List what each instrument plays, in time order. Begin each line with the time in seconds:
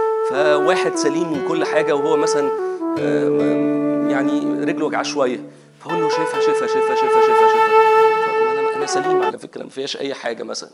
Already playing: xiao A4
0.34 xiao F#4
0.95 xiao E4
1.34 guzheng F#3, xiao F#4
1.65 xiao A4
1.92 xiao A4
2.59 xiao F#4
2.79 xiao E4
2.96 guzheng D3, xiao D4
3.39 guzheng A3
5.89 pipa A4, horsehead fiddle A4, erhu A4, xiao A4
6.13 pipa B4, xiao B4
6.32 horsehead fiddle A4, pipa A4, erhu A4, xiao A4
8.75 xiao A4
8.80 horsehead fiddle F#4, erhu F#4, pipa F#4, xiao F#4
9.02 erhu F#4, pipa F#4, xiao F#4
9.22 erhu A4, pipa A4, xiao A4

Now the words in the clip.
فواحد سليم وكل حاجة وهو مثلا آه، يعني رجله وجعاه شوية. فأقول له شفا شفا شفا شفا شفا شفا. فما أنا أنا سليم على فكرة ما فيهاش أي حاجة مثلا.